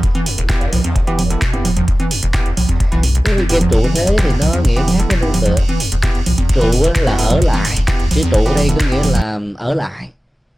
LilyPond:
<<
  \new Staff \with { instrumentName = "Tine electric piano" } { \time 4/4 \key e \minor \tempo 4 = 130 r4 <b e' g'>16 r4 <b e' g'>16 r16 <b e' a'>16 r16 <b e' g'>16 r8 | r4 <b e' g'>16 r4 <b e' b'>16 r4 <b e' g'>16 r16 | r4 <b e' g'>16 r4 <b e' g'>16 r16 <b e' a'>16 r16 <b e' g'>16 r8 | r4 <b e' g'>16 r4 <b e' b'>16 r8. <b e' fis'>16 <b e' a'>16 r16 |
r4 <b e' g'>16 r4 <b e' g'>16 r16 <b e' a'>16 r16 <b e' g'>16 r8 | }
  \new Staff \with { instrumentName = "Acid bass" } { \clef bass \time 4/4 \key e \minor r16 e16 e,16 e,,16 b,16 e,16 a,16 e,16 e,16 e16 e,16 e,,16 b,16 e,16 a,16 e,16 | e,16 e16 e,16 e,,16 b,16 e,16 a,16 e,16 e,16 e16 e,16 e,,16 b,16 e,16 a,16 e,16 | e,16 e16 e,16 e,16 b,16 e,16 a,16 e,16 e,16 e16 e,16 e,,16 b,16 e,16 a,16 e,16 | e,16 e16 e,16 e,16 b,16 e,16 a,16 e,16 e,16 e16 e,16 e,,16 b,16 e,16 a,16 e,16 |
e,16 e16 e,16 e,16 b,16 e,16 a,16 e,16 r16 e16 e,16 e,,16 b,16 e,16 a,16 e,16 | }
  \new Staff \with { instrumentName = "Sub bass" } { \clef bass \time 4/4 \key e \minor e,,16 r8 e,,8. b,,16 r8 e,,8. r16 e,,8. | e,,16 r8 e,,8. b,,16 r8 b,,8. r16 e,,8. | e,,16 r8 e,,8. b,,16 r8 e,,8. r16 e,,8. | e,,16 r8 e,,8. b,,16 r8 e,,8. r16 e,,8. |
e,,16 r8 e,,8. b,,16 r8 e,,8. r16 e,,8. | }
  \new DrumStaff \with { instrumentName = "Drums" } \drummode { \time 4/4 <hh bd>16 <cgho hh>16 hho16 hh16 <hc cgho hh bd>16 hh16 <cgl hho>16 <cgho hh>16 <hh bd>16 hh16 <cgho cgl hho>16 hh16 <hc hh bd>16 <cgho hh>16 <cgl hho>16 <cgl hh>16 | <hh bd>16 <cgho hh>16 hho16 hh16 <hc cgho hh bd>16 hh16 <cgl hho>16 <cgho hh bd>16 <hh bd>16 hh16 <cgho hho>16 hh16 <hc hh bd>16 <hc cgho hh>16 hho16 <cgl hh>16 | <hh bd cymr>16 <cgho hh>16 hho16 hh16 <hc cgho hh bd cymr>16 hh16 <cgl hho>16 <cgho hh>16 <hh bd cymr>16 hh16 <cgho cgl hho>16 hh16 <hc hh bd cymr>16 <cgho hh>16 <cgl hho>16 <cgl hh>16 | <hh bd cymr>16 <cgho hh>16 hho16 hh16 <hc cgho hh bd cymr>16 hh16 <cgl hho>16 <cgho hh bd>16 <hh bd cymr>16 hh16 <cgho hho>16 hh16 <hc hh bd cymr>16 <hc cgho hh>16 hho16 <cgl hh>16 |
<hh bd cymr>16 <cgho hh>16 hho16 hh16 <hc cgho hh bd cymr>16 hh16 <cgl hho>16 <cgho hh>16 <hh bd cymr>16 hh16 <cgho cgl hho>16 hh16 <hc hh bd cymr>16 <cgho hh>16 <cgl hho>16 <cgl hh>16 | }
>>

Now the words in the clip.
cái trụ thế phải nương tựa cái cái trụ thế thì nó nghĩa khác với nương tựa. Trụ là ở lại chữ trụ đây có nghĩa là ở lại.